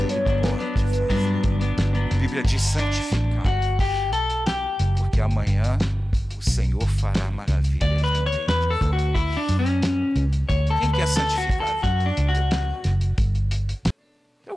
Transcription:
Already playing: clean electric guitar G2 F#3 B3 D4
0.09 soft synth lead C#5, closed hi-hat
0.25 fingered electric bass G1, clean electric guitar F#3 B3 D4, kick, closed hi-hat
0.43 soft synth lead B4, snare, closed hi-hat
0.59 clean electric guitar F#3 B3 D4, closed hi-hat
0.76 fingered electric bass G1, soft synth lead B4, kick, closed hi-hat
0.93 closed hi-hat
1.09 clean electric guitar G2 F#3 B3 D4, fingered electric bass G2, kick, closed hi-hat
1.27 closed hi-hat
1.43 fingered electric bass G1, kick, closed hi-hat
1.60 clean electric guitar F#3 B3 D4, closed hi-hat
1.77 fingered electric bass G1, snare, closed hi-hat
1.93 clean electric guitar F#3 B3 D4, closed hi-hat
2.11 fingered electric bass F#1, snare, closed hi-hat
2.28 closed hi-hat
2.45 fingered electric bass G1, kick, crash
2.78 clean electric guitar D4, closed hi-hat
2.96 closed hi-hat
3.12 fingered electric bass A1, snare, closed hi-hat
3.45 fingered electric bass G1, clean electric guitar F#4, kick, closed hi-hat
3.62 closed hi-hat
3.79 clean electric guitar G4, kick, closed hi-hat
3.96 closed hi-hat
4.12 fingered electric bass B1, clean electric guitar A4, closed hi-hat
4.30 closed hi-hat
4.46 clean electric guitar G4, snare, closed hi-hat
4.79 fingered electric bass F#1, closed hi-hat
4.97 closed hi-hat
5.13 fingered electric bass G1, kick, closed hi-hat
5.31 closed hi-hat
5.47 fingered electric bass G1, closed hi-hat
5.64 closed hi-hat
5.80 snare, closed hi-hat
6.13 kick, closed hi-hat
6.31 closed hi-hat
6.47 fingered electric bass B1, kick, closed hi-hat
6.64 closed hi-hat
6.80 fingered electric bass G1, closed hi-hat
6.98 closed hi-hat
7.15 snare, closed hi-hat
7.48 fingered electric bass C#2, snare, closed hi-hat
7.64 closed hi-hat
7.81 fingered electric bass D2, clean electric guitar D5, kick, closed hi-hat
7.98 closed hi-hat
8.04 clean electric guitar B4
8.15 closed hi-hat
8.26 clean electric guitar C#5
8.32 closed hi-hat
8.48 fingered electric bass E2, clean electric guitar B4, snare, closed hi-hat
8.70 clean electric guitar A4
8.81 fingered electric bass D2, kick, closed hi-hat
8.93 clean electric guitar F#4
8.99 closed hi-hat
9.14 clean electric guitar E4, kick, closed hi-hat
9.32 closed hi-hat
9.37 clean electric guitar D4
9.49 fingered electric bass F#2, closed hi-hat
9.59 clean electric guitar C#4
9.66 closed hi-hat
9.82 snare, closed hi-hat
10.16 fingered electric bass C#2, closed hi-hat
10.33 closed hi-hat
10.48 fingered electric bass D2, clean electric guitar C#5, kick, closed hi-hat
10.67 clean electric guitar A4, closed hi-hat
10.83 fingered electric bass D2, closed hi-hat
10.93 clean electric guitar B4
11.01 closed hi-hat
11.16 clean electric guitar A4, snare, closed hi-hat
11.38 clean electric guitar F#4
11.50 kick, closed hi-hat
11.60 clean electric guitar A4
11.67 closed hi-hat
11.83 fingered electric bass F#2, clean electric guitar F#4, kick, closed hi-hat
12.00 closed hi-hat
12.06 clean electric guitar D4
12.17 fingered electric bass C#2, closed hi-hat
12.29 clean electric guitar F#4
12.35 closed hi-hat
12.51 snare, closed hi-hat
12.84 fingered electric bass F#1, snare, closed hi-hat
13.01 closed hi-hat
13.18 fingered electric bass G1, kick, closed hi-hat
13.35 closed hi-hat
13.51 closed hi-hat
13.69 closed hi-hat
13.85 fingered electric bass A1, snare, closed hi-hat

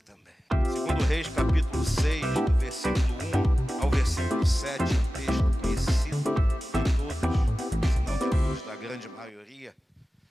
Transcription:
0.51 analog synth bass D2, tine electric piano C4 F4 G4 E5, clean electric guitar F4 G4 C5 E5, kick
0.65 closed hi-hat
0.76 open hi-hat
0.89 analog synth bass D2, tine electric piano C4 E4 F4 G4, clean electric guitar F4 G4 C5 E5, closed hi-hat
1.00 kick, snare
1.14 closed hi-hat
1.25 analog synth bass A1, muted clean electric guitar stroke, open hi-hat
1.38 analog synth bass A1, tine electric piano C4 E4 F4 G4, muted clean electric guitar stroke, closed hi-hat
1.48 analog synth bass D2, tine electric piano C4 E4 F4, muted clean electric guitar stroke, kick
1.62 closed hi-hat
1.73 analog synth bass D1, tine electric piano C4 E4 F4 G4, muted clean electric guitar stroke, open hi-hat
1.87 analog synth bass D1, muted clean electric guitar stroke, closed hi-hat
1.98 clean electric guitar F4 G4 C5 D5, kick, snare
2.11 closed hi-hat
2.22 analog synth bass C2, clean electric guitar G4 B4 C5 E5, open hi-hat
2.36 analog synth bass A2, tine electric piano B3 D4 E4 G4, closed hi-hat
2.47 analog synth bass C2, kick
2.60 closed hi-hat
2.71 open hi-hat
2.84 analog synth bass C2, tine electric piano B3 D4 E4 G4, clean electric guitar G4 B4 C5 D5, closed hi-hat
2.95 kick, snare
3.09 closed hi-hat
3.19 analog synth bass G2, muted clean electric guitar stroke, open hi-hat
3.33 analog synth bass G2, tine electric piano B3 D4 E4 G4, muted clean electric guitar stroke, closed hi-hat
3.44 analog synth bass C2, tine electric piano E4 G4, muted clean electric guitar stroke, kick
3.58 analog synth bass C3, closed hi-hat
3.68 tine electric piano B3 D4 E4 G4, muted clean electric guitar stroke, open hi-hat
3.82 analog synth bass C2, muted clean electric guitar stroke, closed hi-hat
3.92 clean electric guitar G4 B4 C5 D5, kick, snare
4.07 analog synth bass E2, closed hi-hat
4.17 analog synth bass F2, clean electric guitar F4 A4 C5 E5, open hi-hat
4.30 tine electric piano A3 C4 E4 G4, closed hi-hat
4.42 analog synth bass F2, kick
4.55 closed hi-hat
4.66 open hi-hat
4.79 analog synth bass F2, tine electric piano A3 C4 E4 G4, clean electric guitar F4 A4 C5 E5, closed hi-hat
4.90 kick, snare
5.04 closed hi-hat
5.14 analog synth bass C2, muted clean electric guitar stroke, open hi-hat
5.28 analog synth bass C2, tine electric piano A3 C4 E4 G4, muted clean electric guitar stroke, closed hi-hat
5.39 analog synth bass F2, tine electric piano A3 C4 E4, muted clean electric guitar stroke, kick
5.53 closed hi-hat
5.63 analog synth bass F1, tine electric piano A3 C4 E4 G4, muted clean electric guitar stroke, open hi-hat
5.77 analog synth bass F1, muted clean electric guitar stroke, closed hi-hat
5.87 clean electric guitar F4 A4 C5 E5, kick, snare
6.02 closed hi-hat
6.12 analog synth bass D3, muted clean electric guitar stroke, open hi-hat
6.25 analog synth bass D3, tine electric piano A3 C4 E4 G4, closed hi-hat
6.36 analog synth bass A1, clean electric guitar G4 A4 C5 E5, kick
6.50 closed hi-hat
6.61 open hi-hat
6.74 analog synth bass A1, tine electric piano B3 C4 E4 G4, clean electric guitar G4 A4 C5 E5, closed hi-hat
6.85 kick, snare
6.99 closed hi-hat
7.10 analog synth bass E2, muted clean electric guitar stroke, open hi-hat
7.23 analog synth bass E2, tine electric piano B3 C4 E4 G4, muted clean electric guitar stroke, closed hi-hat
7.34 analog synth bass A1, tine electric piano B3 C4 E4 G4, muted clean electric guitar stroke, kick
7.47 analog synth bass A2, closed hi-hat
7.59 tine electric piano B3 C4 E4 G4, muted clean electric guitar stroke, open hi-hat
7.72 analog synth bass A1, muted clean electric guitar stroke, closed hi-hat
7.83 clean electric guitar G4 A4 C5 E5 G5, kick, snare
7.96 analog synth bass C2, closed hi-hat
8.07 analog synth bass G1, clean electric guitar D5, muted clean electric guitar stroke, open hi-hat
8.21 tine electric piano B3 C4 E4 G4, closed hi-hat
8.31 analog synth bass D2, tine electric piano C4 E4 F4 G4, clean electric guitar F4 G4 C5 E5, kick, crash

